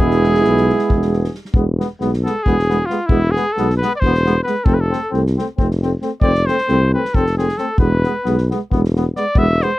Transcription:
Already playing: G#3 B3 G#4
0.00 E1 E4
0.11 snare
0.24 snare
0.34 snare
0.44 B1, snare
0.57 snare
0.69 snare
0.79 snare
0.90 E1, kick
1.02 snare
1.14 snare
1.24 snare
1.35 snare
1.45 snare
1.53 E1 G#3 B3, kick
1.79 G#3 B3, snare
2.00 B1 G#3 B3, snare
2.13 snare
2.24 G#3 B3 A4, snare
2.43 E1 G#3 B3 G#4, kick
2.59 snare
2.69 G#3 B3, snare
2.86 B3 F4
2.90 G#3, snare
3.06 E1 G#3 B3 E4, kick
3.31 G#4
3.36 G#3 B3, snare
3.53 A4
3.57 B1 G#3 B3, snare
3.70 snare
3.78 B4
3.82 G#3 B3, snare
3.96 D5
4.00 E1 G#3 C5, kick
4.05 B3
4.15 snare
4.26 G#3 B3, snare
4.43 B3 B4, snare
4.48 G#3
4.64 F1 A3 C4 A4, kick
4.74 B4
4.81 A4
4.90 A3 C4, snare
5.10 C2 A3 C4, snare
5.27 snare
5.37 A3 C4, snare
5.58 F1 A3 C4, kick
5.71 snare
5.82 A3 C4, snare
6.02 A3 C4, snare
6.21 F1 A3 C4 D5, kick
6.35 snare
6.46 A3 C4 C5, snare
6.58 snare
6.68 C2 A3 C4, snare
6.94 A3 C4 B4
7.05 snare
7.14 F1 A3 C4 A4, kick
7.26 snare
7.37 A3 C4 G#4, snare
7.49 snare
7.58 C4 A4, snare
7.62 A3
7.78 E1 G#3 B3 B4, kick
8.04 G#3 B3, snare
8.24 B1 G#3 B3, snare
8.38 snare
8.50 G#3 B3, snare
8.71 E1 G#3 B3, kick
8.85 snare
8.96 G#3 B3, snare
9.15 G#3 B3 D5, snare
9.35 E1 G#3 B3 E5, kick
9.61 G#3 B3 C5, snare

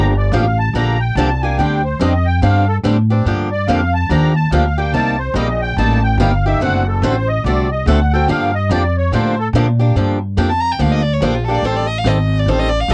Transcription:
Already playing: G1 D3 F3 A#3 D4 G4 A#5
0.17 D5
0.32 A1 D3 F3 A#3 D4 G4 F5
0.59 A5
0.74 A#1 D3 F3 A#3 D4 G4 A#5
1.00 G5
1.15 C2 D3 F3 A#3 D4 G4 A5
1.42 A#3 D4 G4 G#5
1.58 D2 D3 G3 C4 D4 G4 G5
1.84 C5
1.99 F2 D3 G3 C4 D4 G4 D#5
2.26 G5
2.42 G2 D3 G3 C4 D4 G4 F5
2.68 A4
2.83 A2 D3 G3 C4 D4 G4
3.10 C4 D4 G4
3.25 G2 D3 F3 A#3 D4 G4
3.52 D5
3.68 F2 D3 F3 A#3 D4 G4 F5
3.94 A5
4.09 D#2 D3 F3 A#3 D4 G4 A#5
4.36 A5
4.51 D2 D3 F3 A#3 D4 G4 F5
4.78 A#3 D4 G4 G5
4.92 C2 C3 G3 A#3 D#4 G4 A5
5.19 C5
5.34 A#1 C3 G3 A#3 D#4 G4 D#5
5.62 G5
5.77 A1 C3 G3 A#3 D#4 G4 A5
6.03 G5
6.18 G1 C3 G3 A#3 D#4 G4 F5
6.46 A#3 D#4 G4 E5
6.60 F#1 D3 A3 C4 F#4 A4 F#5
6.88 A4
7.02 A1 D3 A3 C4 F#4 A4 C5
7.28 D#5
7.44 C2 D3 A3 C4 F#4 A4 D5
7.71 D#5
7.86 D2 D3 A3 C4 F#4 A4 F#5
8.13 C4 F#4 A4 G5
8.28 G2 D3 F3 A#3 D4 G4 F5
8.55 D#5
8.69 F2 D3 F3 A#3 D4 G4 D5
8.97 C#5
9.12 A2 D3 F3 A#3 D4 G4 C5
9.39 A4
9.53 A#2 D3 F3 A#3 D4 G4
9.80 A#3 D4 G4
9.95 G2 D3 F3 A#3 D4 G4
10.37 F2 D3 F3 A#3 D4 G4
10.49 A5
10.60 A#5
10.72 G5
10.79 D2 D3 F3 A#3 D4 G4 F5
10.92 D#5
11.02 D5
11.13 C#5
11.20 A#1 D3 F3 A#3 D4 G4 C5
11.35 F4
11.44 G4 A4
11.49 A#3 D4
11.55 D5
11.62 A1 D#3 G3 C4 G4 A4 C5
11.76 D5
11.87 D#5
11.98 F5
12.04 G#1 D#3 G3 C4 G4 A4 D#5
12.39 D5
12.46 A1 D#3 G3 C4 G4 A4 C5
12.59 D#5
12.69 D5
12.80 F5
12.88 A#1 D#3 G3 C4 G4 A4

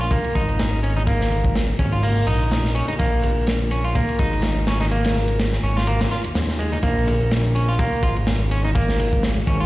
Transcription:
Already playing: A#1
0.01 F4, shaker
0.11 A#3, kick, ride, high conga, shaker
0.24 ride
0.35 G#1 D#4, kick, ride, shaker
0.48 ride, high conga, shaker
0.59 snare, ride, low conga, shaker
0.83 C#4, ride, shaker
0.96 D#4, high conga, shaker
1.07 A#3, kick, ride, shaker
1.21 snare
1.30 ride, high conga, shaker
1.45 kick, shaker
1.55 snare, ride, shaker
1.68 high conga
1.79 G#1 C#4, kick, ride, shaker
1.92 F4, shaker
2.02 A#3, open hi-hat, high conga, shaker
2.27 A#1 D#4, ride, shaker
2.40 high conga, shaker
2.51 snare, ride, low conga, shaker
2.65 snare
2.75 C#4, ride, shaker
2.88 D#4, ride, high conga, shaker
2.99 A#1 A#3, kick, ride, shaker
3.22 ride, high conga, shaker
3.37 shaker
3.47 snare, ride, shaker
3.60 high conga
3.71 C#4, ride, shaker
3.84 F4, shaker
3.95 A#3, kick, ride, high conga, shaker
4.09 ride
4.19 G#1 D#4, kick, ride, shaker
4.33 ride, high conga, shaker
4.42 snare, ride, low conga, shaker
4.67 C#4, snare, ride, shaker
4.80 D#4, snare, high conga, shaker
4.91 A#3, ride, shaker
5.05 snare, ride
5.15 snare, high conga, shaker
5.28 ride, shaker
5.39 snare, ride, shaker
5.53 snare, high conga
5.63 G#1 C#4, ride, shaker
5.77 F4, snare, shaker
5.87 A#3, ride, high conga, shaker
6.01 snare, ride
6.11 F4, snare, shaker
6.24 D#2, ride, high conga, shaker
6.35 D#2, snare, ride, low conga, shaker
6.49 snare
6.59 G#3, ride, shaker
6.72 D#4, ride, high conga, shaker
6.83 A#1 A#3, kick, ride, shaker
7.07 ride, high conga, shaker
7.21 shaker
7.31 snare, ride, shaker
7.46 high conga
7.55 C#4, ride, shaker
7.69 F4, shaker
7.79 A#3, kick, ride, high conga, shaker
7.92 ride
8.03 G#1 F4, kick, ride, shaker
8.16 ride, high conga, shaker
8.27 snare, ride, low conga, shaker
8.51 C#4, ride, shaker
8.64 D#4, high conga, shaker
8.75 A#3, kick, ride, shaker
8.89 snare
8.99 ride, high conga, shaker
9.13 kick, shaker
9.23 snare, ride, shaker
9.36 high conga
9.47 G#1 C#4, kick, ride, shaker
9.60 F4, shaker

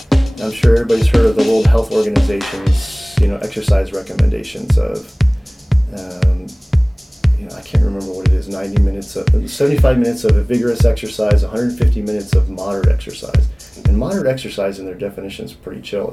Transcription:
0.12 kick, snare, closed hi-hat
0.26 closed hi-hat
0.37 open hi-hat
0.51 closed hi-hat
0.63 kick, closed hi-hat
0.76 closed hi-hat
0.89 open hi-hat
1.02 kick, closed hi-hat
1.14 kick, snare, closed hi-hat
1.27 closed hi-hat
1.39 snare, open hi-hat
1.52 open hi-hat
1.65 kick, closed hi-hat
1.78 closed hi-hat
1.91 open hi-hat
2.04 closed hi-hat
2.16 kick, snare, closed hi-hat
2.29 closed hi-hat
2.42 clap, open hi-hat
2.54 closed hi-hat
2.66 kick, crash, shaker
2.91 shaker
3.05 shaker
3.17 kick, shaker
3.43 shaker
3.56 shaker
3.68 kick, shaker
3.94 shaker
4.06 shaker
4.19 kick, shaker
4.44 shaker
4.56 shaker
4.70 kick, shaker
4.95 shaker
5.08 shaker
5.20 kick, shaker
5.46 shaker
5.59 shaker
5.72 kick, shaker
5.97 shaker
6.10 shaker
6.22 kick, shaker
6.48 shaker
6.61 shaker
6.73 kick, shaker
6.98 shaker
7.12 shaker
7.24 kick, shaker
7.50 shaker
7.62 shaker
7.75 kick, shaker
8.01 shaker
8.13 shaker
8.26 kick, shaker
8.51 shaker
8.64 shaker
8.77 kick, shaker
9.02 shaker
9.15 shaker
9.27 kick, shaker
9.52 shaker
9.65 shaker
9.78 kick, shaker
10.05 shaker
10.17 shaker
10.29 kick, shaker
10.54 shaker
10.67 shaker
10.80 kick, shaker
11.05 shaker
11.18 shaker
11.31 kick, shaker
11.56 shaker
11.69 shaker
11.82 kick, shaker
12.07 shaker
12.20 shaker
12.33 kick, shaker
12.58 shaker
12.71 shaker
12.83 kick, shaker
13.09 shaker
13.22 shaker
13.35 kick, shaker
13.60 shaker
13.72 shaker
13.85 kick, shaker
14.11 shaker

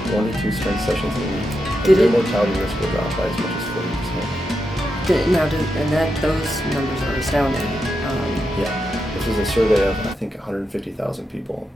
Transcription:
0.05 B1 B2 F#3 D#4, snare, ride
0.33 C#2 B2 F#3 G4, kick, ride
0.60 D1 D2 A2 D3 A3 F#4, kick, crash
0.88 D1 A2 D3 A3 F#4, kick, ride
1.03 D3 A3 F#4
1.15 D1 D2 A2 D3 A3 F#4, snare, ride
1.29 D3 A3 F#4, snare
1.43 D1 A2 D3 A3 F#4, muted overdriven electric guitar stroke, snare, ride
1.58 D3 A3 F#4
1.65 C#4
1.71 D1 D4, kick, ride
1.85 D3 A3 F#4
1.98 A1 A2 D3 A3 F#4, ride
2.13 D3 A3 F#4
2.25 B1 D2 A2 D3 A3 B3 F#4, snare, ride
2.40 D3 A3 F#4
2.53 D1 A2 D3 A3 F#4, kick, ride
2.67 D3 A3 F#4
2.81 A#1 A#2 F3 A#3 D4 F4 A#4, kick, ride
3.09 A#1 A#3 C4 D4 F4 A#4, kick, ride
3.23 A#3 D4 F4 A#4
3.37 A#1 A#2 F3 A#3 D4 F4 A#4, snare, ride
3.52 A#3 D4 F4 A#4
3.65 A#1 A#3 D4 F4 A#4, muted overdriven electric guitar stroke, ride
3.80 A#3 D4 F4 A#4
3.94 A#1, kick, ride
4.06 A#3 D4 F4 A#4
4.19 F1 A#3 D4 F4 A#4, ride
4.34 A#3 D4 F4 A#4
4.49 G1 A#2 F3 A#3 D4 F4 A#4, snare, ride
4.61 A#3 D4 F4 A#4
4.76 F#1 A#3 C4 D4 F4 A#4, kick, ride
4.89 A#3 D4 F4 A#4
5.03 G1 G2 D3 G3 B3 D4 G4, kick, crash
5.31 G1 G3 B3 D4 E4 G4, kick, ride
5.45 G3 B3 D4 G4
5.59 G1 G2 D3 G3 B3 D4 G4, snare, ride
5.73 G3 B3 D4 G4, snare
5.87 G1 G3 B3 D4 G4, muted overdriven electric guitar stroke, snare, ride
6.02 G3 B3 D4 G4
6.15 G1 D4, kick, ride
6.28 G3 B3 D4 G4
6.42 D1 G3 B3 D4 E4 G4, ride
6.56 G3 B3 D4 G4
6.70 E1 G2 D3 G3 B3 D4 F#4 G4, snare, ride
6.84 G3 B3 D4 G4
6.99 D#1 G3 B3 D4 G4, kick, ride
7.12 G3 B3 D4 G4
7.26 E1 E2 B2 E3 G#3 B3 E4, kick, ride
7.54 E1 E3 G#3 B3 E4 F#4, ride
7.69 E3 G#3 B3 E4
7.82 E1 E2 B2 E3 G#3 B3 E4 G#4, snare, ride
7.96 E3 G#3 B3 E4, snare
8.10 E1 E3 G#3 B3 E4, muted overdriven electric guitar stroke, ride
8.23 E3 G#3 B3 E4
8.37 E1, kick, ride
8.52 E3 G#3 B3 E4
8.65 B1 E3 G#3 B3 E4 F#4, ride
8.79 E3 G#3 B3 E4, snare
8.93 D1 E2 B2 E3 G#3 B3 E4, snare, ride
9.06 E3 G#3 B3 E4
9.20 E1 E3 G#3 B3 E4 G#4, kick, ride
9.35 E3 G#3 B3 E4
9.48 D1 D2 A2 D3 A3 F#4, kick, crash
9.75 D1 A2 D3 A3 F#4, kick, ride
9.89 D3 A3 F#4
10.03 D1 D2 A2 D3 A3 F#4, snare, ride

